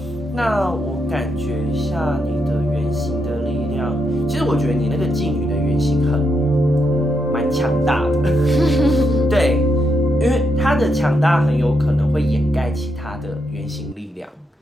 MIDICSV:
0, 0, Header, 1, 3, 480
1, 0, Start_track
1, 0, Key_signature, -1, "minor"
1, 0, Tempo, 500000
1, 13365, End_track
2, 0, Start_track
2, 0, Title_t, "Analog synth pad"
2, 0, Program_c, 0, 89
2, 0, Note_on_c, 0, 60, 65
2, 0, Note_on_c, 0, 65, 62
2, 0, Note_on_c, 0, 74, 59
2, 5686, Note_on_c, 0, 72, 67
2, 6028, Note_off_c, 0, 74, 0
2, 12095, Note_off_c, 0, 65, 0
2, 12098, Note_off_c, 0, 72, 0
2, 12101, Note_off_c, 0, 60, 0
2, 13365, End_track
3, 0, Start_track
3, 0, Title_t, "Synth drone"
3, 0, Program_c, 1, 95
3, 0, Note_on_c, 1, 38, 72
3, 0, Note_on_c, 1, 50, 63
3, 12084, Note_off_c, 1, 38, 0
3, 12090, Note_off_c, 1, 50, 0
3, 12095, Note_on_c, 1, 38, 68
3, 12101, Note_on_c, 1, 50, 68
3, 13365, Note_off_c, 1, 38, 0
3, 13365, Note_off_c, 1, 50, 0
3, 13365, End_track
0, 0, End_of_file